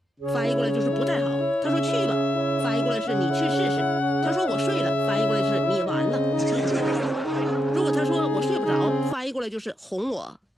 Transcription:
0.20 C#3 C#4 G#4 C#5
0.44 E4 C#5
0.68 C#4 G#4
0.92 E4 C#5
1.16 C#4 G#4
1.40 E4 C#5
1.64 C#3 C#4 G#4 E5
1.88 E4 C#5
2.11 C#4 G#4
2.34 E4 C#5
2.59 C#4 G#4
2.82 E4 C#5
3.06 C#3 C#4 G#4 F#5
3.30 E4 C#5
3.53 C#4 G#4
3.77 E4 C#5
4.00 C#4 G#4
4.23 E4 C#5
4.46 C#3 C#4 G#4 E5
4.71 E4 C#5
4.94 C#4 G#4
5.17 E4 C#5
5.40 C#4 G#4
5.64 E4 C#5
5.86 C#3 D#4 G#4 D#5
6.10 C4 C5
6.32 D#4 G#4
6.55 C4 C5
6.79 D#4 G#4
7.01 C4 C5
7.25 C#3 D#4 G#4
7.48 C4 C5
7.72 D#4 G#4
7.96 C4 C5
8.18 D#4 G#4
8.41 C4 C5
8.64 C#3 D#4 G#4
8.88 C4 C5

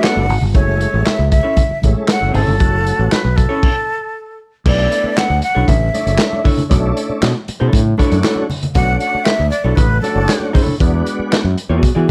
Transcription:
Already playing: F#3 A3 B3 D4
0.01 B3 F#4 A4 D5 F#5, snare, clap, closed hi-hat
0.16 F#1, high conga
0.29 G#1, open hi-hat, muted conga, low conga
0.41 G1, low conga
0.54 F#1 G#3 A3 C#4 E4 C#5, kick, closed hi-hat
0.81 closed hi-hat, muted conga
0.94 A1
1.05 E5, muted fingered electric bass stroke, snare, clap, closed hi-hat
1.19 C#2
1.31 E5, kick, closed hi-hat, muted conga
1.43 C#4 E4 A4 C#5
1.57 kick, closed hi-hat, high conga, low conga
1.71 muted fingered electric bass stroke
1.82 A1 G#3 A3 C#4 E4, kick, closed hi-hat, high conga
2.08 F#5, snare, clap, closed hi-hat, muted conga
2.21 F#1, high conga
2.33 G#1 C#4 E4 A4 C#5, open hi-hat, muted conga, low conga
2.47 G1, low conga
2.60 F#1 F#3 A3 C#4 F#4, kick, closed hi-hat
2.86 closed hi-hat, muted conga
2.99 A1
3.11 B4, snare, clap, closed hi-hat
3.25 B1
3.36 A4, kick, closed hi-hat, muted conga
3.49 C#4 E4 A4 C#5
3.63 kick, crash
4.65 B1 A3 B3 D4 E4 D5, kick, crash, muted conga
4.91 closed hi-hat, muted conga
5.04 muted fingered electric bass stroke
5.17 F#5, snare, clap, closed hi-hat, muted conga
5.30 D2
5.42 F#5, closed hi-hat, muted conga
5.55 B1 D4 E4 A4 C#5
5.68 A1 E5, kick, closed hi-hat, high conga, low conga
5.94 A3 C#4 D4 D#4, closed hi-hat, high conga
6.01 E4
6.07 F#1, closed hi-hat
6.19 snare, clap, closed hi-hat, muted conga
6.33 high conga
6.44 D4 E4 A4 C#5, kick, open hi-hat, muted conga, low conga
6.58 closed hi-hat, low conga
6.69 B1 A3 C#4 D4 E4, kick, closed hi-hat, muted conga
6.97 closed hi-hat
7.10 muted fingered electric bass stroke
7.21 B2, snare, clap, closed hi-hat, muted conga
7.48 muted fingered electric bass stroke, closed hi-hat, muted conga
7.60 B2 D4 E4 A4 C#5
7.73 A2, kick, closed hi-hat, muted conga, high conga, low conga
7.97 A3 C#4 D4 E4 F#4 A4 C#5, kick, closed hi-hat, high conga
8.12 F#2, closed hi-hat
8.23 D4 E4 A4 C#5, snare, clap, closed hi-hat, muted conga
8.36 high conga
8.50 open hi-hat, muted conga, low conga
8.63 closed hi-hat, low conga
8.75 B1 A3 C#4 D4 F#4 F#5, kick, closed hi-hat
9.00 F#5, closed hi-hat
9.15 muted fingered electric bass stroke
9.24 E5, snare, clap, closed hi-hat, muted conga
9.40 D2
9.50 D5, closed hi-hat, muted conga
9.64 B1 D4 E4 A4 C#5
9.75 A1 B4, kick, closed hi-hat, high conga, low conga
10.01 A3 C#4 D4 F#4 A4, closed hi-hat, high conga
10.16 F#1
10.28 snare, clap, closed hi-hat, muted conga
10.40 high conga
10.53 D4 E4 A4 C#5, kick, open hi-hat, low conga
10.67 low conga
10.80 E2 G#3 B3 D4 F#4, kick, closed hi-hat
11.06 closed hi-hat, muted conga
11.19 muted fingered electric bass stroke
11.33 snare, clap, closed hi-hat
11.44 F#2
11.57 closed hi-hat, muted conga
11.69 E2 B3 F#4 G#4 D5
11.83 kick, closed hi-hat, muted conga, high conga, low conga
11.95 E3 B3 F#4 G#4 D5

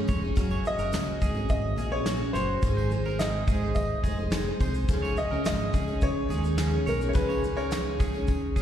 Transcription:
0.07 F1 G#3 C#4 D#4 C#5, kick, tambourine, shaker
0.12 G#4
0.22 G#3 C#4 D#4 G#4
0.35 F#1 F#3 A#3 C#4 F#4 G#4, kick, tambourine, shaker
0.50 C#5, tambourine
0.64 A#3 C#4 F#4 G#4 D#5, shaker
0.78 F#1 C#4 F#4 G#4 A#4, tambourine, shaker
0.91 C#2 F#3 A#3 C#4 F#4 G#4, snare, tambourine, shaker
1.20 G#1 A#3 C#4 F#4 G#4, kick, tambourine, shaker
1.34 C#4 F#4 G#4, tambourine
1.49 G#1 D#5, kick, tambourine, shaker
1.76 A#1 A#3 C#4 F#4 G#4, tambourine, shaker
1.92 C#4 F#4 G#4 C#5
2.05 F#3 A#3 C#4 F#4 G#4, snare, tambourine, shaker
2.19 C#4 F#4 G#4
2.33 F#1 A#3 C#4 F#4 C5 C#5, snare, tambourine, shaker
2.38 G#4
2.62 G#1 G#2 D#3 G#3 D#4 G#4 C5, kick, tambourine, shaker
2.77 C5, tambourine
2.90 G#3 D#4 G#4 C5, shaker
3.05 G#3 D#4 G#4 A#4 C5, tambourine
3.19 G#2 D#3 G#3 D#4 G#4 C5 D#5, snare, tambourine, shaker
3.47 G#1 G#3 D#4 G#4, kick, tambourine, shaker
3.51 C5
3.62 G#3 D#4 G#4 C5
3.75 D#5, kick, tambourine, shaker
4.03 F1 G#3 D#4 G#4, kick, tambourine, shaker
4.08 C5
4.17 G#3 D#4 G#4 C5
4.30 G#2 D#3 G#3 D#4 G#4 C5, snare, tambourine, shaker
4.46 G#3 D#4 G#4 C5
4.60 C2 G#3 D#4 G#4 C5, kick, tambourine, shaker
4.74 tambourine, shaker
4.88 C#2 C#3 F3 G#3 C#4 D#4 G#4, kick, tambourine, shaker
5.02 C#5, tambourine
5.16 G#3 C#4 D#4 G#4 D#5, shaker
5.30 C#2 G#3 C#4 D#4 G#4 A#4
5.44 G#1 C#3 F3 G#3 C#4 D#4 G#4 D#5, snare, tambourine, shaker
5.72 C#2 G#3 C#4 D#4 G#4, kick, tambourine, shaker
5.87 G#3 C#4 D#4 G#4, tambourine
6.01 C#2 C#5, kick, tambourine, shaker
6.29 D#2 G#3 C#4 D#4 G#4, tambourine, shaker
6.44 G#3 C#4 D#4 G#4, shaker
6.58 C#3 F3 G#3 C#4 D#4 G#4, snare, tambourine, shaker
6.71 G#3 C#4 D#4 G#4
6.86 B1 G#3 C#4 D#4 G#4 A#4 C#5, tambourine, shaker
6.99 G#3 C#4 D#4 G#4, shaker
7.09 C#5
7.13 C#2 C#3 F3 G#3 C#4 D#4 G#4 B4, kick, tambourine, shaker
7.29 C#5, tambourine
7.42 G#3 C#4 D#4 G#4, shaker
7.56 G#3 C#4 D#4 G#4 A#4 C#5, tambourine
7.71 C#3 F3 G#3 C#4 D#4 G#4, snare, tambourine, shaker
7.98 C#2 G#3 C#4 D#4 G#4, kick, tambourine, shaker
8.13 G#3 C#4 D#4 G#4, tambourine
8.27 kick, tambourine, shaker
8.56 G#1 G#3 C#4 D#4 G#4, kick, tambourine, shaker

